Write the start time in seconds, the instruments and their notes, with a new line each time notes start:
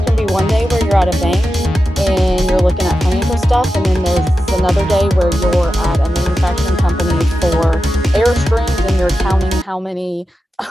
Already playing: synth drone G#3 G#4
0.07 acid bass E3, oud C#4, kick, closed hi-hat
0.18 analog synth bass F#2, acid bass C#3, closed hi-hat
0.28 analog synth bass F#2, cross-stick, open hi-hat
0.39 analog synth bass F#2, acid bass D#3, oud D#4, closed hi-hat
0.49 acid bass D#4, kick, snare, closed hi-hat
0.60 analog synth bass D#2, closed hi-hat
0.70 analog synth bass D#2, acid bass C#3, cross-stick, open hi-hat
0.81 analog synth bass D#2, acid bass A#3, oud D#4, closed hi-hat
0.91 acid bass D#3, kick, closed hi-hat
1.02 analog synth bass D#2, cross-stick, closed hi-hat
1.12 analog synth bass D#2, acid bass D#3, oud C#4, open hi-hat
1.23 analog synth bass D#2, closed hi-hat
1.33 acid bass E3, kick, snare, closed hi-hat
1.44 analog synth bass E2, acid bass C#3, oud A#3, cross-stick, closed hi-hat
1.54 analog synth bass E2, open hi-hat
1.65 analog synth bass E2, acid bass D#3, closed hi-hat
1.75 oud D#4, acid bass D#4, kick, cross-stick, closed hi-hat
1.86 analog synth bass D#2, closed hi-hat
1.96 analog synth bass D#2, acid bass C#3, open hi-hat
2.07 analog synth bass C#2, acid bass A#3, oud D#4, closed hi-hat
2.17 acid bass D#3, kick, cross-stick, snare, closed hi-hat
2.28 analog synth bass D#1, closed hi-hat
2.38 analog synth bass D#1, acid bass D#3, open hi-hat
2.49 analog synth bass D#1, oud D#4, cross-stick, closed hi-hat
2.59 acid bass E3, kick, closed hi-hat
2.70 analog synth bass D#2, acid bass C#3, closed hi-hat
2.80 analog synth bass D#2, oud D#4, open hi-hat
2.90 analog synth bass D#2, acid bass D#3, cross-stick, closed hi-hat
3.01 acid bass D#4, kick, snare, closed hi-hat
3.11 analog synth bass D#2, oud A#3, closed hi-hat
3.22 analog synth bass D#2, acid bass C#3, cross-stick, open hi-hat
3.32 analog synth bass D#2, acid bass A#3, closed hi-hat
3.43 acid bass D#3, oud D#4, kick, closed hi-hat
3.53 analog synth bass F#2, closed hi-hat
3.64 analog synth bass F#2, acid bass D#3, cross-stick, open hi-hat
3.74 analog synth bass F#2, oud D#4, closed hi-hat
3.85 acid bass E3, kick, snare, closed hi-hat
3.95 analog synth bass D#2, acid bass C#3, cross-stick, closed hi-hat
4.06 analog synth bass D#2, open hi-hat
4.16 analog synth bass D#2, acid bass D#3, oud F#4, closed hi-hat
4.27 acid bass D#4, kick, closed hi-hat
4.37 analog synth bass C#2, cross-stick, closed hi-hat
4.48 analog synth bass C#2, acid bass A#3, oud A#4, open hi-hat
4.58 analog synth bass C#2, acid bass D#3, closed hi-hat
4.69 acid bass D#3, kick, cross-stick, snare, closed hi-hat
4.79 analog synth bass E2, oud A#4, closed hi-hat
4.90 analog synth bass E2, acid bass E3, open hi-hat
5.00 analog synth bass E2, closed hi-hat
5.11 acid bass C#3, oud C#4, kick, closed hi-hat
5.21 analog synth bass C#2, cross-stick, closed hi-hat
5.32 analog synth bass C#2, acid bass C#3, open hi-hat, ride
5.42 analog synth bass G#1, oud D#4, closed hi-hat
5.53 acid bass D#3, kick, cross-stick, snare, closed hi-hat
5.63 analog synth bass G#1, acid bass C3, closed hi-hat
5.74 analog synth bass G#1, open hi-hat, ride
5.84 analog synth bass G#1, acid bass C#3, oud D#4, closed hi-hat
5.95 acid bass C#4, kick, cross-stick, closed hi-hat
6.05 analog synth bass C#2, closed hi-hat
6.16 analog synth bass C#2, acid bass C3, oud C#4, open hi-hat, ride
6.26 analog synth bass C#2, acid bass D#3, cross-stick, closed hi-hat
6.37 acid bass C#3, kick, snare, closed hi-hat
6.47 analog synth bass C#2, oud A#3, closed hi-hat
6.58 analog synth bass C#2, acid bass C#3, open hi-hat, ride
6.68 analog synth bass C#2, cross-stick, closed hi-hat
6.79 acid bass D#3, oud C#4, kick, closed hi-hat
6.89 analog synth bass D#2, acid bass C3, closed hi-hat
7.00 analog synth bass D#2, cross-stick, open hi-hat, ride
7.10 analog synth bass D#2, acid bass C#3, oud D#4, closed hi-hat
7.21 acid bass C#4, kick, snare, closed hi-hat
7.31 analog synth bass C#2, closed hi-hat
7.42 analog synth bass C#2, acid bass C3, cross-stick, open hi-hat, ride
7.52 analog synth bass C#2, acid bass D#3, oud D#4, closed hi-hat
7.63 acid bass C#3, kick, closed hi-hat
7.73 analog synth bass C#2, cross-stick, closed hi-hat
7.84 analog synth bass C#2, acid bass C#3, oud C#4, open hi-hat, ride
7.94 analog synth bass C#2, closed hi-hat
8.05 acid bass D#3, kick, snare, closed hi-hat
8.15 analog synth bass D#2, acid bass C3, oud A#3, cross-stick, closed hi-hat
8.26 analog synth bass D#2, open hi-hat, ride
8.36 analog synth bass D#2, acid bass C#3, closed hi-hat
8.46 acid bass C#4, oud D#4, kick, cross-stick, closed hi-hat
8.57 analog synth bass C#2, closed hi-hat
8.67 analog synth bass C#2, acid bass C3, open hi-hat, ride
8.78 analog synth bass G#1, acid bass D#3, oud F4, closed hi-hat
8.88 acid bass C#3, kick, cross-stick, snare, closed hi-hat
8.99 analog synth bass G#1, closed hi-hat
9.09 analog synth bass G#1, acid bass C#3, open hi-hat, ride
9.20 analog synth bass G#1, oud F4, cross-stick, closed hi-hat
9.30 acid bass D#3, kick, closed hi-hat
9.41 analog synth bass C#2, acid bass C3, closed hi-hat
9.51 analog synth bass C#2, oud D#4, open hi-hat, ride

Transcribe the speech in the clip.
can be one day where you're at a bank and you're looking at financial stuff and then there's another day where you're at a manufacturing company for airstreams and you're counting how many